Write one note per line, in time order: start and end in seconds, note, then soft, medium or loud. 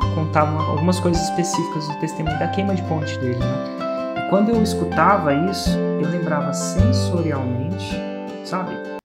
0.01 1.11 G2 medium
0.01 0.38 G3 medium
0.01 0.39 D4 medium
0.01 0.39 G4 medium
0.01 0.40 C5 medium
0.01 0.55 C6 medium
0.39 0.59 G3 soft
0.39 0.59 D4 medium
0.39 0.59 G4 medium
0.39 0.58 C5 medium
0.59 0.97 D4 soft
0.59 0.95 G4 soft
0.59 0.94 C5 soft
0.59 0.77 C6 medium
0.77 1.13 A5 medium
0.96 1.15 D4 soft
0.96 1.15 G4 soft
0.96 1.15 C5 medium
1.15 2.24 G3 medium
1.15 1.51 G3 medium
1.15 1.52 D4 medium
1.15 1.53 G4 medium
1.15 1.54 C5 medium
1.15 1.54 G5 medium
1.53 1.72 G3 soft
1.53 1.72 D4 soft
1.53 1.71 G4 medium
1.53 1.70 C5 medium
1.53 1.89 B5 medium
1.71 2.10 D4 soft
1.71 2.10 G4 soft
1.71 2.08 C5 medium
1.90 2.26 A5 medium
2.10 2.30 D4 soft
2.10 2.29 G4 soft
2.10 2.28 C5 soft
2.26 3.36 G2 medium
2.26 2.66 G3 medium
2.26 2.67 C4 medium
2.26 2.79 G5 medium
2.31 2.67 E4 medium
2.31 2.67 C5 medium
2.67 2.85 G3 medium
2.67 2.86 C4 medium
2.67 2.85 E4 medium
2.67 2.83 C5 medium
2.79 2.99 F5 medium
2.85 3.23 C4 soft
2.85 3.23 E4 soft
2.85 3.21 C5 medium
3.02 3.40 C5 medium
3.22 3.41 C4 soft
3.22 3.41 E4 soft
3.22 3.41 C5 soft
3.40 4.49 G3 medium
3.40 3.76 G3 medium
3.40 3.78 C4 medium
3.40 3.79 E4 medium
3.40 3.79 C5 medium
3.40 3.80 D5 medium
3.78 3.97 G3 soft
3.78 3.98 C4 soft
3.78 3.98 E4 medium
3.78 3.96 C5 medium
3.78 4.15 E5 medium
3.97 4.36 C4 soft
3.97 4.35 E4 soft
3.97 4.34 C5 medium
4.16 4.87 F5 medium
4.35 4.53 C4 soft
4.35 4.54 E4 soft
4.35 4.54 C5 soft
4.53 5.62 F2 loud
4.53 4.92 F3 medium
4.53 4.91 A3 medium
4.53 4.91 C4 medium
4.53 4.92 A4 medium
4.53 4.92 C5 medium
4.92 5.10 A3 medium
4.92 5.10 C4 medium
4.92 5.09 A4 soft
4.92 5.08 C5 medium
4.92 5.30 G5 medium
5.09 5.49 C4 soft
5.09 5.47 A4 soft
5.09 5.46 C5 medium
5.30 5.64 F5 medium
5.47 5.65 C4 soft
5.47 5.65 A4 soft
5.47 5.66 C5 medium
5.65 6.03 F3 medium
5.65 6.74 F3 medium
5.65 6.02 A3 medium
5.65 6.02 C4 medium
5.65 6.03 A4 medium
5.65 6.04 C5 medium
5.65 6.01 D5 medium
6.03 6.22 A3 medium
6.03 6.22 C4 soft
6.03 6.22 A4 soft
6.03 6.42 C5 medium
6.03 6.21 C5 medium
6.22 6.61 C4 soft
6.22 6.59 A4 soft
6.22 6.59 C5 soft
6.41 6.76 E5 medium
6.60 6.79 C4 soft
6.60 6.79 A4 soft
6.60 6.79 C5 soft
6.77 7.87 G2 medium
6.77 7.16 G3 medium
6.77 7.15 B3 medium
6.77 7.16 D4 medium
6.77 7.16 G4 medium
6.77 7.17 A4 medium
6.77 8.62 D5 medium
7.16 7.35 B3 soft
7.16 7.35 D4 medium
7.16 7.34 G4 medium
7.16 7.33 A4 medium
7.34 7.71 D4 soft
7.34 7.70 G4 soft
7.34 7.70 A4 soft
7.71 7.90 D4 soft
7.71 7.91 G4 soft
7.71 7.90 A4 soft
7.90 8.99 G3 medium
7.90 8.28 G3 medium
7.90 8.26 B3 medium
7.90 8.27 D4 medium
7.90 8.28 G4 medium
7.90 8.28 A4 medium
8.27 8.47 B3 soft
8.27 8.47 D4 medium
8.27 8.47 G4 medium
8.27 8.46 A4 medium
8.47 8.85 D4 soft
8.47 8.84 G4 soft
8.47 8.83 A4 medium
8.67 8.99 C5 medium
8.85 8.99 D4 soft
8.85 8.99 G4 soft
8.85 8.99 A4 medium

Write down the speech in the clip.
contava algumas coisas específicas do testemunho da queima de ponte dele, né? E quando eu escutava isso, eu lembrava sensorialmente, sabe?